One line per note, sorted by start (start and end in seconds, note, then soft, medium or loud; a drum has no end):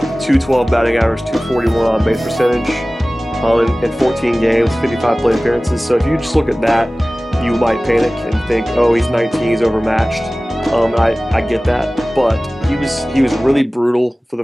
0.00 0.24 F#1 medium
0.00 0.33 E3 medium
0.00 1.62 F#3 medium
0.00 0.33 G#3 loud
0.00 1.62 B3 medium
0.00 0.31 D#4 loud
0.00 1.64 E4 medium
0.00 1.63 F#4 medium
0.00 0.30 F#4 medium
0.00 1.64 G#4 medium
0.00 1.95 G#4 medium
0.00 0.19 E5 medium
0.00 1.95 F#5 medium
0.00 12.58 D#6 medium
0.00 snare loud
0.00 clap medium
0.00 closed hi-hat loud
0.31 0.69 E1 medium
0.31 0.66 G#3 medium
0.31 0.67 D#4 medium
0.31 0.66 F#4 medium
0.31 kick loud
0.31 closed hi-hat medium
0.52 0.66 F#5 medium
0.52 closed hi-hat medium
0.66 0.94 B1 loud
0.66 1.00 E3 medium
0.66 1.01 G#3 medium
0.66 1.00 D#4 medium
0.66 0.99 F#4 medium
0.66 0.84 E5 medium
0.66 kick medium
0.66 closed hi-hat medium
0.85 closed hi-hat soft
1.00 1.28 G#1 medium
1.00 1.32 G#3 medium
1.00 1.34 D#4 medium
1.00 1.33 F#4 medium
1.00 kick medium
1.00 closed hi-hat medium
1.18 1.50 D#5 medium
1.18 closed hi-hat soft
1.33 1.61 E1 medium
1.33 1.67 E3 medium
1.33 1.67 G#3 medium
1.33 1.65 F#4 medium
1.33 1.68 E5 loud
1.33 snare loud
1.33 clap medium
1.33 closed hi-hat medium
1.52 closed hi-hat soft
1.66 1.94 F#1 medium
1.66 2.00 F#3 medium
1.66 1.99 G#3 medium
1.66 1.98 B3 soft
1.66 2.01 D#4 soft
1.66 2.01 E4 soft
1.66 2.00 F#4 medium
1.66 2.01 G#4 medium
1.66 2.37 D#5 loud
1.66 kick medium
1.66 open hi-hat medium
1.85 closed hi-hat soft
1.97 2.42 E1 loud
1.97 4.61 E3 medium
1.97 2.33 E3 medium
1.97 4.62 B3 medium
1.97 2.33 B3 medium
1.97 4.63 C#4 medium
1.97 2.31 G#4 medium
1.97 7.28 B4 medium
1.97 7.28 C#5 medium
1.97 2.32 E5 loud
1.97 4.63 C#6 medium
1.97 kick loud
1.97 closed hi-hat medium
2.02 4.62 D#3 medium
2.02 4.64 G#4 medium
2.20 snare soft
2.20 closed hi-hat soft
2.33 2.66 B3 soft
2.33 2.67 D#4 medium
2.33 2.67 G#4 medium
2.33 2.65 F#5 medium
2.33 closed hi-hat medium
2.37 2.69 C#5 loud
2.53 2.91 G#1 loud
2.53 closed hi-hat medium
2.66 3.00 E3 medium
2.66 3.00 B3 medium
2.66 2.99 D#4 medium
2.66 2.97 G#4 medium
2.66 3.00 B4 loud
2.66 2.85 E5 medium
2.66 snare loud
2.66 clap medium
2.66 closed hi-hat loud
2.98 3.27 A#1 medium
2.98 3.32 B3 soft
2.98 3.33 D#4 medium
2.98 3.33 G#4 medium
2.98 kick loud
2.98 closed hi-hat medium
3.04 3.36 C#5 loud
3.19 3.33 F#5 medium
3.19 closed hi-hat medium
3.32 3.59 G#1 loud
3.32 3.66 E3 medium
3.32 3.67 B3 medium
3.32 3.66 D#4 medium
3.32 3.65 G#4 medium
3.32 3.52 E5 medium
3.32 closed hi-hat medium
3.37 4.02 C#5 loud
3.66 3.94 G#1 medium
3.66 3.99 B3 soft
3.66 4.00 D#4 medium
3.66 3.99 G#4 medium
3.66 kick medium
3.66 closed hi-hat medium
3.85 4.17 C#5 medium
3.85 closed hi-hat soft
3.99 4.26 E1 loud
3.99 4.33 E3 medium
3.99 4.33 B3 medium
3.99 4.32 D#4 medium
3.99 4.31 G#4 medium
3.99 4.70 D#5 loud
3.99 snare loud
3.99 clap medium
3.99 closed hi-hat loud
4.32 4.59 F#1 medium
4.32 4.66 B3 soft
4.32 4.67 D#4 soft
4.32 4.66 G#4 medium
4.32 closed hi-hat medium
4.52 closed hi-hat soft
4.63 5.08 E1 loud
4.63 4.66 D#3 medium
4.63 7.29 D#3 medium
4.63 5.00 E3 medium
4.63 7.27 B3 medium
4.63 4.99 B3 medium
4.63 7.28 C#4 medium
4.63 4.97 G#4 medium
4.63 5.00 E5 medium
4.63 7.30 B5 medium
4.63 kick loud
4.63 closed hi-hat loud
4.68 7.30 E3 medium
4.68 7.29 G#4 medium
4.68 5.03 B4 medium
4.86 snare soft
4.86 closed hi-hat soft
4.99 5.30 B3 soft
4.99 5.31 D#4 medium
4.99 5.32 G#4 medium
4.99 6.30 G#4 medium
4.99 5.33 F#5 medium
4.99 closed hi-hat medium
5.17 5.56 F#1 medium
5.17 closed hi-hat medium
5.31 5.66 E3 medium
5.31 5.66 B3 medium
5.31 5.65 D#4 medium
5.31 5.64 G#4 medium
5.31 5.51 E5 medium
5.31 snare loud
5.31 clap medium
5.31 closed hi-hat loud
5.65 5.93 E1 medium
5.65 5.98 B3 medium
5.65 5.99 D#4 medium
5.65 5.99 G#4 medium
5.65 kick medium
5.65 closed hi-hat medium
5.85 6.01 F#5 medium
5.85 closed hi-hat medium
5.98 6.26 G#1 medium
5.98 6.32 E3 medium
5.98 6.32 B3 medium
5.98 6.32 D#4 medium
5.98 6.31 G#4 medium
5.98 kick loud
5.98 closed hi-hat medium
6.02 6.18 E5 medium
6.19 closed hi-hat soft
6.32 6.60 F#1 loud
6.32 6.64 B3 medium
6.32 6.66 D#4 medium
6.32 6.65 G#4 medium
6.32 kick medium
6.32 closed hi-hat medium
6.51 6.83 C#5 medium
6.51 closed hi-hat soft
6.65 7.01 E1 loud
6.65 6.99 E3 medium
6.65 6.99 B3 medium
6.65 6.98 G#4 medium
6.65 snare loud
6.65 clap medium
6.65 closed hi-hat loud
6.69 6.78 E5 medium
6.99 7.26 F#1 medium
6.99 7.33 B3 soft
6.99 7.33 D#4 soft
6.99 7.32 G#4 medium
6.99 7.69 D#5 medium
6.99 kick loud
6.99 closed hi-hat medium
7.18 closed hi-hat soft
7.31 7.74 E1 loud
7.31 7.66 E3 medium
7.31 9.93 F#3 medium
7.31 7.66 G#3 medium
7.31 9.94 B3 medium
7.31 9.95 E4 medium
7.31 9.95 F#4 medium
7.31 7.64 F#4 medium
7.31 12.59 G#4 medium
7.31 7.64 E5 loud
7.31 12.59 F#5 medium
7.31 kick loud
7.31 closed hi-hat loud
7.35 9.96 G#4 medium
7.52 snare soft
7.65 7.98 G#3 soft
7.65 7.99 D#4 soft
7.65 7.99 F#4 medium
7.65 8.35 C#5 medium
7.65 7.97 F#5 medium
7.65 closed hi-hat medium
7.84 8.23 G#1 loud
7.84 closed hi-hat medium
7.98 8.32 E3 medium
7.98 8.33 G#3 medium
7.98 8.32 D#4 medium
7.98 8.30 F#4 medium
7.98 8.16 E5 medium
7.98 snare loud
7.98 clap medium
7.98 closed hi-hat loud
8.31 8.59 A#1 loud
8.31 8.65 G#3 soft
8.31 8.66 D#4 soft
8.31 8.65 F#4 medium
8.31 8.64 B4 loud
8.31 kick medium
8.31 closed hi-hat medium
8.51 8.65 F#5 medium
8.51 closed hi-hat medium
8.65 8.92 B1 medium
8.65 8.99 E3 medium
8.65 8.99 G#3 medium
8.65 8.99 D#4 medium
8.65 8.98 F#4 medium
8.65 9.01 C#5 loud
8.65 8.83 E5 medium
8.65 closed hi-hat medium
8.84 closed hi-hat soft
8.99 9.25 B1 loud
8.99 9.32 G#3 soft
8.99 9.33 D#4 medium
8.99 9.32 F#4 medium
8.99 9.95 D#5 loud
8.99 kick medium
8.99 closed hi-hat medium
9.17 9.49 D#5 medium
9.17 closed hi-hat soft
9.32 9.59 G#1 loud
9.32 9.66 E3 medium
9.32 9.66 G#3 medium
9.32 9.66 D#4 medium
9.32 9.64 F#4 medium
9.32 snare loud
9.32 clap medium
9.32 closed hi-hat loud
9.64 9.92 F#1 medium
9.64 9.97 G#3 soft
9.64 9.99 D#4 medium
9.64 9.98 F#4 medium
9.64 closed hi-hat medium
9.83 closed hi-hat soft
9.96 10.40 E1 loud
9.96 10.31 E3 medium
9.96 12.58 F#3 medium
9.96 10.31 G#3 medium
9.96 12.59 B3 medium
9.96 12.60 E4 medium
9.96 12.60 F#4 medium
9.96 10.29 F#4 medium
9.96 10.29 E5 loud
9.96 kick loud
9.96 closed hi-hat loud
10.00 12.61 G#4 medium
10.00 10.47 F#5 loud
10.18 closed hi-hat soft
10.30 10.62 G#3 soft
10.30 10.64 D#4 soft
10.30 10.63 F#4 medium
10.30 10.65 F#5 medium
10.30 closed hi-hat medium
10.50 10.89 F#1 loud
10.50 10.99 E5 loud
10.50 closed hi-hat medium
10.63 10.97 E3 medium
10.63 10.97 G#3 medium
10.63 10.95 F#4 medium
10.63 10.82 E5 medium
10.63 snare loud
10.63 clap medium
10.63 closed hi-hat loud
10.82 closed hi-hat soft
10.96 11.33 E1 medium
10.96 11.28 G#3 soft
10.96 11.29 D#4 medium
10.96 11.30 F#4 medium
10.96 11.67 D#5 loud
10.96 kick medium
10.96 closed hi-hat medium
11.16 11.31 F#5 medium
11.16 closed hi-hat medium
11.29 11.58 B1 medium
11.29 11.63 E3 medium
11.29 11.63 G#3 medium
11.29 11.63 D#4 medium
11.29 11.61 F#4 medium
11.29 11.49 E5 medium
11.29 kick loud
11.29 closed hi-hat medium
11.49 closed hi-hat soft
11.62 11.91 G#1 medium
11.62 11.96 G#3 medium
11.62 11.96 D#4 medium
11.62 11.96 F#4 medium
11.62 kick medium
11.62 closed hi-hat medium
11.67 12.00 B4 medium
11.82 12.14 D#5 medium
11.82 closed hi-hat soft
11.96 12.24 E1 medium
11.96 12.30 E3 medium
11.96 12.30 G#3 medium
11.96 12.30 D#4 medium
11.96 12.29 F#4 medium
11.96 12.29 D#5 loud
11.96 snare loud
11.96 clap medium
11.96 closed hi-hat loud
12.30 12.57 F#1 medium
12.30 12.63 G#3 medium
12.30 12.64 D#4 medium
12.30 12.64 F#4 medium
12.30 12.66 C#5 medium
12.30 kick loud
12.30 closed hi-hat medium
12.49 closed hi-hat medium
12.61 13.16 E1 loud
12.61 13.61 D#3 medium
12.61 13.61 E3 medium
12.61 12.96 E3 medium
12.61 13.61 B3 medium
12.61 12.97 B3 medium
12.61 13.61 C#4 medium
12.61 12.94 G#4 medium
12.61 13.61 B4 medium
12.61 13.61 C#5 medium
12.61 13.61 C#6 medium
12.61 13.61 D#6 loud
12.61 kick loud
12.61 closed hi-hat loud
12.65 13.61 G#4 medium
12.65 13.27 B4 medium
12.65 12.96 E5 loud
12.83 snare soft
12.83 closed hi-hat soft
12.95 13.28 B3 soft
12.95 13.29 D#4 medium
12.95 13.29 G#4 medium
12.95 13.29 F#5 medium
12.95 closed hi-hat medium
13.15 13.53 G#1 medium
13.15 closed hi-hat medium
13.29 13.61 E3 medium
13.29 13.61 B3 medium
13.29 13.61 D#4 medium
13.29 13.61 G#4 medium
13.29 13.47 E5 medium
13.29 snare loud
13.29 clap medium
13.29 closed hi-hat loud
13.48 closed hi-hat soft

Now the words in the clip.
212 batting average, 241 on base percentage um, in, in 14 games, 55 plate appearances. So if you just look at that, you might panic and think, oh, he's 19, he's overmatched. Um, and I, I get that, but he was he was really brutal for the